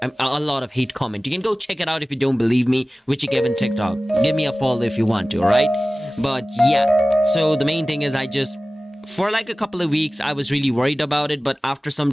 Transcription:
0.00 0.58 D#5 medium
3.28 3.35 C#5 soft
3.35 4.12 A#4 medium
3.61 11.26 G#3 medium
4.09 4.17 D#5 soft
4.17 5.46 C#5 medium
5.42 5.49 F5 medium
5.49 6.62 D#5 medium
6.59 6.75 F5 medium
6.74 6.87 C#5 medium
6.88 6.99 D#5 medium
6.99 7.12 C#5 medium
7.11 10.67 D#5 medium

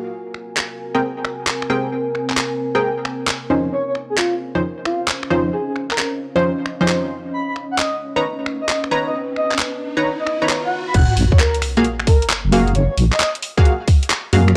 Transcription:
0.00 0.11 A#3 medium
0.00 0.11 F#4 medium
0.00 0.12 F#4 medium
0.00 0.11 G#4 medium
0.00 4.53 A#4 medium
0.00 0.11 F5 loud
0.00 1.47 F5 medium
0.00 4.56 G#5 medium
0.11 3.50 C4 medium
0.34 finger snap soft
0.57 clap loud
0.94 1.01 C4 medium
0.94 1.01 G#4 medium
0.94 1.01 A#4 medium
0.94 1.01 G5 loud
1.24 finger snap medium
1.47 clap loud
1.62 finger snap soft
1.70 1.88 C4 loud
1.70 1.88 G#4 medium
1.70 1.88 A#4 medium
1.70 1.88 G5 loud
2.15 finger snap soft
2.30 clap medium
2.37 clap loud
2.75 2.90 C4 medium
2.75 2.90 G#4 medium
2.75 2.90 A#4 medium
2.75 2.90 G5 loud
3.05 finger snap medium
3.27 clap loud
3.50 3.69 F3 medium
3.50 3.69 C#4 medium
3.50 10.94 C#4 medium
3.50 3.69 D#4 medium
3.50 3.69 C5 medium
3.58 7.33 C5 medium
3.73 3.82 C#5 medium
3.88 3.92 C#5 medium
3.95 finger snap soft
4.10 4.16 G#4 medium
4.17 4.34 F4 medium
4.17 clap loud
4.53 4.62 F3 medium
4.53 4.62 C#4 medium
4.53 4.62 D#4 medium
4.53 4.62 C5 loud
4.53 10.94 D#5 medium
4.85 5.02 F4 medium
4.85 finger snap medium
4.93 8.44 F5 medium
5.08 clap loud
5.23 finger snap soft
5.30 5.49 F3 medium
5.30 5.49 C#4 medium
5.30 5.49 D#4 medium
5.30 5.49 C5 loud
5.53 5.63 G#4 medium
5.68 5.73 G#4 medium
5.76 finger snap soft
5.91 5.95 A#4 medium
5.91 clap medium
5.98 6.08 A#4 medium
5.98 clap loud
6.36 6.51 F3 medium
6.36 6.51 C#4 medium
6.36 6.51 D#4 medium
6.36 6.51 C5 loud
6.66 finger snap medium
6.81 7.33 F3 medium
6.81 7.33 C#4 medium
6.81 7.33 D#4 medium
6.81 7.33 C5 loud
6.88 clap loud
7.33 7.43 B5 medium
7.33 riser medium
7.48 7.53 B5 medium
7.56 finger snap soft
7.67 10.94 B4 medium
7.67 7.77 F#5 medium
7.78 7.95 D#5 medium
7.78 clap loud
8.16 8.23 D#4 medium
8.16 8.23 B4 medium
8.16 8.23 C#5 medium
8.16 8.23 A#5 loud
8.46 finger snap medium
8.61 8.66 D#5 medium
8.69 8.78 D#5 medium
8.69 clap loud
8.83 10.95 A#5 medium
8.83 finger snap soft
8.91 9.10 D#4 loud
8.91 9.10 B4 medium
8.91 9.10 C#5 medium
8.91 9.10 A#5 loud
9.06 9.17 D#5 medium
9.36 9.53 D#5 medium
9.36 finger snap soft
9.51 clap medium
9.59 clap loud
9.97 10.12 D#4 medium
9.97 10.12 B4 medium
9.97 10.12 C#5 medium
9.97 10.12 A#5 loud
10.19 10.49 D#5 medium
10.27 finger snap medium
10.42 10.93 D#4 medium
10.42 10.94 B4 medium
10.42 10.94 C#5 medium
10.42 10.93 A#5 loud
10.49 clap loud
10.65 10.75 F#5 medium
10.87 10.92 B5 medium
10.94 11.07 F#1 loud
10.94 11.04 F#5 medium
10.94 kick loud
10.94 closed hi-hat medium
10.94 crash loud
10.94 sub drop medium
11.10 11.14 F#5 medium
11.17 11.30 A#1 loud
11.17 open hi-hat loud
11.32 11.38 C#5 medium
11.32 kick loud
11.39 11.56 A#4 medium
11.39 clap loud
11.39 closed hi-hat medium
11.55 closed hi-hat medium
11.62 finger snap medium
11.62 open hi-hat loud
11.77 11.84 A#3 medium
11.77 11.84 F#4 medium
11.77 11.84 G#4 medium
11.77 11.84 F5 loud
11.77 closed hi-hat soft
11.85 closed hi-hat medium
12.00 finger snap medium
12.07 12.24 A#4 loud
12.07 kick loud
12.07 open hi-hat loud
12.22 closed hi-hat medium
12.30 clap loud
12.30 closed hi-hat medium
12.45 12.73 F#1 medium
12.52 12.71 A#3 loud
12.52 12.71 F#4 medium
12.52 12.71 G#4 medium
12.52 12.71 F5 loud
12.52 open hi-hat loud
12.67 closed hi-hat soft
12.75 12.88 F#1 loud
12.75 12.85 C#5 medium
12.75 closed hi-hat medium
12.90 12.95 C#5 medium
12.97 13.10 A#1 loud
12.97 open hi-hat loud
13.12 13.17 D#5 medium
13.12 clap medium
13.20 13.30 D#5 medium
13.20 clap loud
13.20 closed hi-hat medium
13.35 closed hi-hat medium
13.42 open hi-hat loud
13.57 13.72 A#3 medium
13.57 13.72 F#4 medium
13.57 13.72 G#4 medium
13.57 13.72 F5 loud
13.57 kick loud
13.57 closed hi-hat soft
13.65 closed hi-hat medium
13.88 kick loud
13.88 open hi-hat loud
14.03 closed hi-hat medium
14.10 clap loud
14.10 closed hi-hat medium
14.33 14.53 F#2 loud
14.33 14.52 A#3 medium
14.33 14.52 F#4 medium
14.33 14.52 G#4 medium
14.33 14.52 F5 loud
14.33 open hi-hat loud
14.48 finger snap medium
14.48 closed hi-hat soft

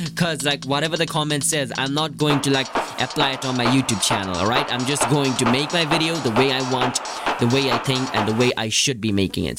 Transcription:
0.00 2.29 A1 medium
0.06 closed hi-hat medium
0.17 closed hi-hat medium
0.40 closed hi-hat medium
0.51 closed hi-hat medium
0.62 closed hi-hat medium
0.85 closed hi-hat medium
0.96 closed hi-hat medium
1.08 closed hi-hat medium
1.30 closed hi-hat medium
1.41 closed hi-hat medium
1.53 closed hi-hat medium
1.75 closed hi-hat medium
1.86 closed hi-hat medium
1.98 closed hi-hat medium
2.20 closed hi-hat medium
2.31 kick loud
2.31 clap soft
2.31 closed hi-hat medium
2.43 closed hi-hat medium
2.54 open hi-hat loud
2.65 closed hi-hat medium
2.76 kick loud
2.76 clap soft
2.76 closed hi-hat medium
2.88 closed hi-hat medium
2.99 open hi-hat medium
3.10 closed hi-hat medium
3.21 kick loud
3.21 clap medium
3.21 closed hi-hat medium
3.33 closed hi-hat medium
3.44 open hi-hat loud
3.56 closed hi-hat medium
3.67 kick loud
3.67 clap medium
3.67 closed hi-hat medium
3.78 closed hi-hat medium
3.89 open hi-hat medium
4.01 closed hi-hat medium
4.12 kick loud
4.12 clap medium
4.12 closed hi-hat medium
4.23 closed hi-hat medium
4.34 open hi-hat loud
4.46 closed hi-hat medium
4.57 kick loud
4.57 clap medium
4.57 closed hi-hat medium
4.68 closed hi-hat medium
4.80 open hi-hat medium
4.91 closed hi-hat medium
5.02 kick loud
5.02 clap medium
5.02 closed hi-hat medium
5.14 closed hi-hat medium
5.25 open hi-hat loud
5.36 closed hi-hat medium
5.47 kick loud
5.47 clap medium
5.47 closed hi-hat medium
5.59 closed hi-hat medium
5.70 open hi-hat medium
5.81 closed hi-hat medium
5.92 kick loud
5.92 clap medium
5.92 closed hi-hat medium
6.04 closed hi-hat medium
6.15 open hi-hat loud
6.26 closed hi-hat medium
6.37 kick loud
6.37 clap medium
6.37 closed hi-hat medium
6.49 closed hi-hat medium
6.60 open hi-hat medium
6.72 closed hi-hat medium
6.83 kick loud
6.83 clap medium
6.83 closed hi-hat medium
6.94 closed hi-hat medium
7.05 open hi-hat loud
7.17 closed hi-hat medium
7.28 kick loud
7.28 clap medium
7.28 closed hi-hat medium
7.39 closed hi-hat medium
7.50 open hi-hat loud
7.62 closed hi-hat medium
7.73 kick loud
7.73 clap medium
7.73 closed hi-hat medium
7.84 closed hi-hat medium
7.95 open hi-hat loud
8.07 closed hi-hat medium
8.18 kick loud
8.18 clap medium
8.18 closed hi-hat medium
8.29 closed hi-hat medium
8.41 open hi-hat loud

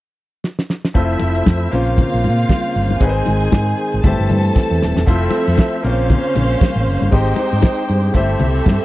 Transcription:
0.44 snare medium
0.59 snare medium
0.70 snare medium
0.85 snare medium
0.94 1.15 F1 medium
0.94 1.72 F3 medium
0.94 1.72 A3 medium
0.94 1.71 C4 medium
0.94 1.73 E4 medium
0.94 1.71 E4 medium
0.94 1.72 F4 medium
0.94 1.72 A4 medium
0.94 4.00 C5 medium
0.94 1.73 C5 medium
0.94 1.71 E5 medium
0.94 1.72 E5 medium
0.94 kick loud
0.94 closed hi-hat medium
1.20 1.41 F1 medium
1.20 closed hi-hat medium
1.20 muted conga medium
1.35 closed hi-hat soft
1.46 1.66 F2 medium
1.46 kick loud
1.46 snare loud
1.46 high conga medium
1.71 2.03 A#1 loud
1.71 2.99 C#3 medium
1.71 2.98 A#3 medium
1.71 3.00 A#3 medium
1.71 2.98 C4 medium
1.71 2.99 C#4 medium
1.71 2.98 F4 medium
1.71 2.99 F4 medium
1.71 3.00 C5 medium
1.71 2.98 F5 loud
1.71 closed hi-hat medium
1.71 muted conga soft
1.86 closed hi-hat soft
1.98 kick medium
1.98 closed hi-hat medium
1.98 muted conga medium
1.98 low conga medium
2.14 2.27 A#1 medium
2.24 2.44 A#2 medium
2.24 closed hi-hat soft
2.24 muted conga medium
2.38 closed hi-hat soft
2.49 kick medium
2.49 snare medium
2.49 high conga medium
2.64 closed hi-hat soft
2.75 2.95 G1 medium
2.75 open hi-hat medium
2.90 closed hi-hat soft
2.90 high conga medium
3.00 3.20 G#1 loud
3.00 4.02 D#3 medium
3.00 4.01 G#3 medium
3.00 4.03 G#3 medium
3.00 4.02 C4 medium
3.00 4.02 D#4 medium
3.00 4.02 G#4 medium
3.00 4.03 G#4 medium
3.00 3.09 B4 medium
3.00 4.01 G#5 medium
3.00 kick medium
3.00 closed hi-hat medium
3.09 4.05 C5 medium
3.26 3.47 G#1 loud
3.26 closed hi-hat medium
3.26 muted conga medium
3.41 closed hi-hat soft
3.52 3.72 G#2 medium
3.52 kick medium
3.52 snare loud
3.52 high conga medium
3.67 closed hi-hat soft
3.78 closed hi-hat medium
3.92 4.02 G#1 medium
3.92 closed hi-hat soft
4.04 4.15 G1 loud
4.04 5.06 E3 medium
4.04 5.05 A3 medium
4.04 5.06 A3 medium
4.04 5.06 C4 medium
4.04 5.05 C4 medium
4.04 5.05 E4 medium
4.04 5.06 G4 medium
4.04 5.05 A4 medium
4.04 5.06 C5 medium
4.04 5.06 A5 medium
4.04 kick loud
4.04 closed hi-hat medium
4.04 muted conga medium
4.04 low conga medium
4.18 4.27 G1 medium
4.18 closed hi-hat soft
4.30 4.49 G2 loud
4.30 closed hi-hat medium
4.30 muted conga medium
4.30 low conga medium
4.44 closed hi-hat soft
4.56 kick loud
4.56 snare medium
4.56 high conga medium
4.71 4.79 E2 medium
4.82 4.93 D#1 medium
4.82 snare medium
4.95 5.05 E1 medium
4.95 snare medium
4.95 high conga medium
5.07 5.27 F1 loud
5.07 5.84 F3 medium
5.07 5.84 A3 medium
5.07 5.82 C4 medium
5.07 5.83 C4 medium
5.07 5.84 E4 medium
5.07 5.84 F4 medium
5.07 5.84 A4 medium
5.07 5.83 A4 medium
5.07 8.84 C5 medium
5.07 5.84 C5 medium
5.07 5.84 E5 medium
5.07 5.83 E5 medium
5.07 kick medium
5.07 closed hi-hat medium
5.31 closed hi-hat medium
5.31 muted conga medium
5.47 5.56 F2 medium
5.47 closed hi-hat medium
5.57 kick loud
5.57 snare loud
5.57 high conga medium
5.83 6.14 A#1 loud
5.83 7.11 C#3 medium
5.83 7.09 A#3 medium
5.83 7.11 A#3 medium
5.83 7.10 C4 medium
5.83 7.10 C#4 medium
5.83 7.11 C#4 medium
5.83 7.10 F4 medium
5.83 7.11 C5 medium
5.83 7.11 F5 medium
5.83 closed hi-hat medium
5.99 closed hi-hat soft
6.10 kick loud
6.10 closed hi-hat medium
6.10 muted conga medium
6.10 low conga medium
6.35 6.55 A#1 medium
6.35 closed hi-hat soft
6.35 muted conga medium
6.35 low conga medium
6.50 closed hi-hat soft
6.61 kick loud
6.61 snare loud
6.61 high conga medium
6.76 6.84 A1 medium
6.76 closed hi-hat soft
6.86 6.97 F#1 medium
6.86 open hi-hat medium
7.01 7.10 G1 medium
7.01 closed hi-hat soft
7.01 high conga medium
7.11 7.32 G#1 loud
7.11 8.12 G#3 medium
7.11 8.14 G#3 medium
7.11 8.13 C4 medium
7.11 8.13 D#4 medium
7.11 8.14 G4 medium
7.11 8.13 G4 medium
7.11 8.13 C5 medium
7.11 8.14 C5 medium
7.11 8.13 G5 medium
7.11 kick medium
7.11 closed hi-hat medium
7.27 closed hi-hat soft
7.36 closed hi-hat medium
7.36 muted conga medium
7.51 7.61 G#2 medium
7.51 closed hi-hat soft
7.62 kick loud
7.62 snare loud
7.62 high conga medium
7.78 closed hi-hat soft
7.89 8.09 G2 medium
7.89 closed hi-hat medium
8.03 closed hi-hat soft
8.14 8.34 G1 loud
8.14 8.84 A3 medium
8.14 8.84 C4 medium
8.14 8.84 E4 medium
8.14 8.84 G4 medium
8.14 8.84 A4 medium
8.14 8.84 C5 medium
8.14 8.84 E5 medium
8.14 kick loud
8.14 closed hi-hat medium
8.14 muted conga medium
8.29 closed hi-hat soft
8.40 8.60 C2 medium
8.40 closed hi-hat medium
8.40 muted conga medium
8.40 low conga medium
8.54 closed hi-hat soft
8.66 8.77 G2 medium
8.66 kick loud
8.66 snare loud
8.66 high conga medium

